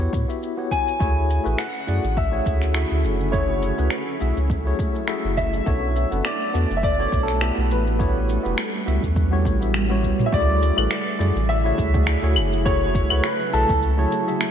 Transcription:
0.00 tine electric piano B3 E4 F#4 G4 C#5
0.13 sub bass A2, kick, shaker
0.28 tine electric piano B3 E4 F#4 G4 E5, shaker
0.43 shaker
0.57 tine electric piano B3 E4 F#4 G4 C#5
0.71 grand piano G#5, kick, shaker
0.88 shaker
0.99 sub bass D2, ambient pad D3 C#4 E4 F#4 G#4, tine electric piano A3 E4 F#4 G#4 C#5, kick, shaker
1.30 shaker
1.44 sub bass A1, tine electric piano A3 E4 F#4 G#4 B4, shaker
1.58 grand piano F#5, finger snap, shaker
1.87 sub bass F#2, tine electric piano A3 E4 F#4 G#4 D5, shaker
2.04 sub bass A1, shaker
2.17 grand piano E5, kick, shaker
2.31 tine electric piano A3 E4 F#4 G#4 C#5
2.46 sub bass D2, kick, shaker
2.62 finger snap, shaker
2.73 tine electric piano A3 E4 F#4 G#4 E5, finger snap, shaker
2.91 sub bass D2
3.04 sub bass F#1, ambient pad F#3 A3, shaker
3.20 shaker
3.31 tine electric piano A3 E4 F#4 G#4 C#5, grand piano C#5, kick, shaker
3.62 shaker
3.77 sub bass C#2, tine electric piano A3 E4 F#4 G#4 B4, shaker
3.90 finger snap, shaker
4.20 sub bass B1, tine electric piano A3 E4 F#4 G#4 E5, shaker
4.37 sub bass C#2, shaker
4.50 kick, shaker
4.65 tine electric piano A3 E4 F#4 G#4 C#5
4.79 kick, shaker
4.95 shaker
5.07 tine electric piano A3 E4 F#4 G#4 E5, finger snap, shaker
5.24 sub bass F#1
5.37 grand piano E5, kick, shaker
5.53 shaker
5.66 sub bass B1, ambient pad A3 B3 D4, tine electric piano B3 D4 F#4 A4 C#5, kick, shaker
5.96 shaker
6.11 sub bass F#1, tine electric piano B3 D4 F#4 A4 B4, shaker
6.25 grand piano D5, finger snap, shaker
6.53 sub bass E2, tine electric piano B3 D4 F#4 A4 D5, shaker
6.70 sub bass F#1, shaker
6.77 grand piano E5
6.83 grand piano D5, kick, shaker
6.98 tine electric piano B3 D4 F#4 A4 C#5
7.12 sub bass B1, kick, shaker
7.23 grand piano A4
7.28 finger snap, shaker
7.41 tine electric piano B3 E4 F#4 G4 E5, finger snap, shaker
7.57 sub bass B1
7.70 sub bass A1, ambient pad G3 C#4, grand piano B4, shaker
7.87 shaker
7.99 tine electric piano B3 E4 F#4 G4 C#5, kick, shaker
8.29 shaker
8.43 sub bass E1, tine electric piano B3 E4 F#4 G4 B4, shaker
8.58 finger snap, shaker
8.86 sub bass C#2, tine electric piano B3 E4 F#4 G4 E5, shaker
9.03 sub bass E2, kick, shaker
9.16 kick, shaker
9.31 tine electric piano B3 E4 F#4 G4 C#5
9.45 sub bass A1, kick, shaker
9.60 tine electric piano B3 E4 F#4 G4 E5, shaker
9.74 finger snap, high tom, shaker
9.89 tine electric piano B3 E4 F#4 G4 C#5, high tom
10.03 kick, shaker
10.19 mid tom, shaker
10.26 grand piano E5
10.32 sub bass D2, ambient pad C#3 D3 E4 F#4 G#4, tine electric piano A3 E4 F#4 G#4 D5, grand piano D5, kick, shaker
10.62 shaker
10.76 sub bass A1, tine electric piano A3 E4 F#4 G#4 B4, claves, shaker
10.91 finger snap, shaker
11.19 sub bass F#2, tine electric piano A3 E4 F#4 G#4 D5, shaker
11.35 sub bass A1, shaker
11.49 grand piano E5, shaker
11.64 tine electric piano A3 E4 F#4 G#4 C#5
11.78 sub bass D2, kick, shaker
11.93 tine electric piano A3 E4 F#4 G#4 D5, kick, shaker
12.07 finger snap, shaker
12.22 sub bass D2, tine electric piano A3 E4 F#4 G#4 C#5
12.36 sub bass F#1, ambient pad F#3 A3, claves, shaker
12.53 shaker
12.65 tine electric piano A3 E4 F#4 G#4 C#5, grand piano C#5, kick, shaker
12.95 kick, shaker
13.09 sub bass C#2, tine electric piano A3 E4 F#4 G#4 B4, claves, shaker
13.24 grand piano B4, finger snap, shaker
13.53 sub bass B1, tine electric piano A3 E4 F#4 G#4 E5, grand piano A4, shaker
13.69 sub bass C#2, kick, shaker
13.82 shaker
13.97 tine electric piano A3 E4 F#4 G#4 C#5
14.12 shaker
14.26 tine electric piano A3 E4 F#4 G#4 E5, shaker
14.41 finger snap, shaker

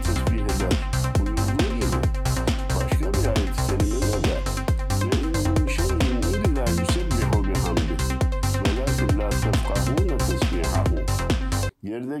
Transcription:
0.05 analog synth bass F1, synth pluck C4, open hi-hat
0.16 analog synth bass C2, synth pluck C4, closed hi-hat
0.27 synth pluck C4, kick, closed hi-hat
0.38 synth pluck C4
0.49 analog synth bass C2, synth pluck C4, open hi-hat
0.60 analog synth bass A#1, synth pluck C4, closed hi-hat
0.71 synth pluck C4, kick, snare, closed hi-hat
0.82 synth pluck C4
0.93 analog synth bass C2, synth pluck C4, open hi-hat
1.04 synth pluck C4, closed hi-hat
1.15 synth pluck C4, kick, closed hi-hat
1.26 synth pluck C4, closed hi-hat
1.37 analog synth bass G1, synth pluck C4, open hi-hat
1.48 synth pluck C4, closed hi-hat
1.59 synth pluck C4, kick, snare, closed hi-hat
1.70 synth pluck C4, closed hi-hat
1.81 analog synth bass C2, synth pluck C4, open hi-hat
1.92 analog synth bass C2, synth pluck C4, closed hi-hat
2.03 synth pluck C4, kick, closed hi-hat
2.14 synth pluck C4, closed hi-hat
2.25 analog synth bass C2, synth pluck C4, open hi-hat
2.36 analog synth bass A#1, synth pluck C4, closed hi-hat
2.47 synth pluck C4, kick, snare, closed hi-hat
2.59 synth pluck C4, closed hi-hat
2.69 analog synth bass C2, synth pluck C4, open hi-hat
2.81 synth pluck C4, closed hi-hat
2.92 synth pluck C4, kick, closed hi-hat
3.03 synth pluck C4, closed hi-hat
3.14 analog synth bass G1, synth pluck C4, kick, open hi-hat
3.25 synth pluck C4, closed hi-hat
3.36 synth pluck C4, kick, snare, closed hi-hat
3.47 synth pluck C4, closed hi-hat
3.58 analog synth bass C2, synth pluck C4, open hi-hat
3.69 analog synth bass G1, synth pluck C4, closed hi-hat
3.80 synth pluck C4, kick, closed hi-hat, crash
3.91 synth pluck C4
4.02 analog synth bass G1, synth pluck C5, open hi-hat
4.13 analog synth bass F1, synth pluck C4, closed hi-hat
4.24 synth pluck C4, kick, snare, closed hi-hat
4.35 synth pluck C5
4.46 analog synth bass G1, synth pluck C4, open hi-hat
4.57 synth pluck C4, closed hi-hat
4.68 synth pluck C5, kick, closed hi-hat
4.79 synth pluck C4, closed hi-hat
4.90 analog synth bass G2, synth pluck C4, open hi-hat
5.01 synth pluck C5, closed hi-hat
5.12 synth pluck C4, kick, snare, closed hi-hat
5.23 synth pluck C4, closed hi-hat
5.34 analog synth bass G1, synth pluck C5, open hi-hat
5.45 analog synth bass F1, synth pluck C4, closed hi-hat
5.56 synth pluck C4, kick, closed hi-hat
5.67 synth pluck C5
5.78 analog synth bass F1, synth pluck C4, open hi-hat
5.89 analog synth bass D#1, synth pluck C4, closed hi-hat
6.00 synth pluck C5, kick, snare, closed hi-hat
6.11 synth pluck C4
6.22 analog synth bass F1, synth pluck C4, open hi-hat
6.33 synth pluck C5, closed hi-hat
6.45 synth pluck C4, kick, closed hi-hat
6.56 synth pluck C4, closed hi-hat
6.66 analog synth bass F2, synth pluck C5, open hi-hat
6.78 synth pluck C4, closed hi-hat
6.89 synth pluck C4, kick, snare, closed hi-hat
7.00 synth pluck C5, closed hi-hat
7.11 analog synth bass F1, synth pluck C4, open hi-hat
7.22 analog synth bass C2, synth pluck C4, closed hi-hat
7.33 synth pluck C5, kick, closed hi-hat
7.44 synth pluck C4
7.55 analog synth bass C2, synth pluck C4, open hi-hat
7.66 analog synth bass A#1, synth pluck C5, closed hi-hat
7.77 synth pluck C4, kick, snare, closed hi-hat
7.88 synth pluck C4
7.99 analog synth bass C2, synth pluck C5, open hi-hat
8.10 synth pluck C4, closed hi-hat
8.21 synth pluck C4, kick, closed hi-hat
8.32 synth pluck C5, closed hi-hat
8.43 analog synth bass G1, synth pluck C4, open hi-hat
8.54 synth pluck C4, closed hi-hat
8.65 synth pluck C5, kick, snare, closed hi-hat
8.76 synth pluck C4, closed hi-hat
8.87 analog synth bass C2, synth pluck C4, open hi-hat
8.98 analog synth bass C2, synth pluck C5, closed hi-hat
9.09 synth pluck C4, kick, closed hi-hat
9.20 synth pluck C4
9.31 analog synth bass C2, synth pluck C5, open hi-hat
9.42 analog synth bass A#1, synth pluck C4, closed hi-hat
9.53 synth pluck C4, kick, snare, closed hi-hat
9.65 synth pluck C5
9.75 analog synth bass C2, synth pluck C4, open hi-hat
9.86 synth pluck C4, closed hi-hat
9.98 synth pluck C5, kick, closed hi-hat
10.09 synth pluck C4, closed hi-hat
10.20 analog synth bass C2, synth pluck C4, open hi-hat
10.31 synth pluck C5, closed hi-hat
10.42 synth pluck C4, kick, snare, closed hi-hat
10.53 synth pluck C4, closed hi-hat
10.64 analog synth bass C2, synth pluck C5, open hi-hat
10.75 analog synth bass G1, synth pluck C4, closed hi-hat
10.86 synth pluck C4, kick, closed hi-hat
10.97 synth pluck C5
11.08 analog synth bass G1, synth pluck C4, open hi-hat
11.19 analog synth bass F1, synth pluck C4, closed hi-hat
11.30 synth pluck C5, kick, snare, closed hi-hat
11.41 synth pluck C4
11.52 analog synth bass G1, synth pluck C4, open hi-hat
11.63 synth pluck C5, closed hi-hat

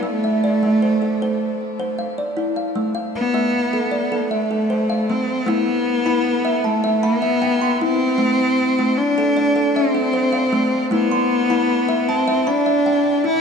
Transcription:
Already playing: kalimba F5
0.00 cello A3, kalimba A3
0.24 kalimba E5
0.44 kalimba D5
0.63 kalimba A3
0.82 kalimba C5
1.02 kalimba A4
1.22 kalimba C5
1.80 kalimba C5
1.99 kalimba F5
2.18 kalimba D5
2.37 kalimba E4
2.56 kalimba F5
2.75 kalimba A3
2.95 kalimba F5
3.15 cello B3
3.34 kalimba A3 E5
3.73 kalimba A4
3.91 kalimba D5
4.12 kalimba A4
4.31 cello A3, kalimba E5
4.51 kalimba A4
4.70 kalimba C5
4.90 kalimba F5
5.10 kalimba A3, cello C4
5.46 kalimba A3 E4, cello B3
6.06 kalimba E4 B5
6.45 kalimba E5
6.64 cello A3, kalimba A5
6.84 kalimba E5
7.03 cello B3, kalimba B5
7.22 kalimba E5
7.42 kalimba G5
7.61 kalimba C6
7.81 cello C4, kalimba E4
8.18 kalimba A3
8.79 kalimba A3
8.98 cello D4
9.18 kalimba A4
9.37 kalimba D5
9.56 kalimba A4
9.75 cello C4, kalimba E5
9.94 kalimba A4
10.13 kalimba C5
10.33 kalimba F5
10.53 kalimba A3
10.91 kalimba A3 E4, cello B3
11.11 kalimba C6
11.50 kalimba E4 B5
11.89 kalimba E5
12.09 cello C4, kalimba A5
12.28 kalimba E5
12.47 cello D4, kalimba B5
12.66 kalimba E5
12.86 kalimba G5
13.24 kalimba E4, cello E4

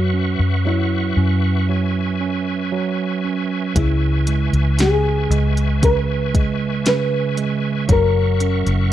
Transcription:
Already playing: fingered electric bass F#2, tine electric piano F#3, nylon-string guitar F#4, tonewheel organ B4 E5 F#5 C#6
0.14 tine electric piano C#4
0.39 fingered electric bass F#2
0.65 tine electric piano F#3, nylon-string guitar E4
1.17 fingered electric bass F#2, tine electric piano C#4
1.69 tine electric piano F#3, tonewheel organ G#5
2.20 tine electric piano C#4
2.72 tine electric piano F#3
3.24 tine electric piano C#4
3.75 fingered electric bass C#2, tine electric piano C#3, nylon-string guitar E4, kick, closed hi-hat
4.27 tine electric piano G#3, closed hi-hat
4.53 fingered electric bass C#2, closed hi-hat
4.79 tine electric piano C#3, nylon-string guitar G#4, snare, closed hi-hat
5.30 fingered electric bass C#2, tine electric piano G#3, closed hi-hat
5.57 closed hi-hat
5.82 tine electric piano C#3, nylon-string guitar B4, kick, closed hi-hat
6.34 tine electric piano G#3, kick, closed hi-hat
6.86 tine electric piano C#3, nylon-string guitar B4, snare, closed hi-hat
7.37 tine electric piano G#3, closed hi-hat
7.88 fingered electric bass F#1, tine electric piano F#3, tonewheel organ A#4 F#5, nylon-string guitar A#4, kick, closed hi-hat
8.40 tine electric piano C#4, closed hi-hat
8.66 fingered electric bass F#1, closed hi-hat

